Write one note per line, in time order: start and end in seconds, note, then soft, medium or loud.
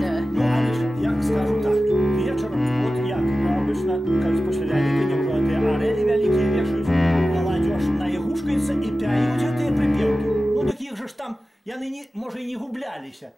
0.00 0.21 C#2 medium
0.00 0.32 E4 medium
0.35 0.83 B2 medium
0.35 0.63 D4 medium
0.66 0.94 E4 medium
0.98 1.69 C#2 medium
0.98 1.26 D4 medium
1.28 1.56 A4 medium
1.60 1.88 G#4 medium
1.90 2.38 C#2 medium
1.90 2.18 F#4 medium
2.21 2.49 E4 medium
2.52 3.00 B2 medium
2.52 2.80 D4 medium
2.84 3.12 F#4 medium
3.14 3.84 C#2 medium
3.14 3.42 E4 medium
3.45 3.73 D4 medium
3.76 4.04 F#4 medium
4.06 4.54 C#2 medium
4.06 4.35 E4 medium
4.38 4.66 F#4 medium
4.68 5.15 C#3 medium
4.68 4.96 E4 medium
5.00 5.27 F#4 medium
5.30 6.01 C#2 medium
5.30 5.58 E4 medium
5.61 5.89 A4 medium
5.93 6.20 G#4 medium
6.23 6.71 C#2 medium
6.23 6.51 F#4 medium
6.55 6.83 E4 medium
6.86 7.34 E2 loud
6.86 7.14 C#4 medium
7.17 7.45 F#4 medium
7.48 8.20 C#2 medium
7.48 7.77 E4 medium
7.80 8.09 D4 medium
8.12 8.40 E4 medium
8.43 8.91 C#2 medium
8.43 8.71 D4 medium
8.74 9.02 E4 medium
9.05 9.53 B2 medium
9.05 9.33 D4 medium
9.36 9.64 E4 medium
9.68 10.38 C#2 medium
9.68 9.96 D4 medium
9.99 10.27 A4 medium
10.30 10.58 G#4 medium
10.61 10.71 C#2 medium
10.61 10.71 F#4 medium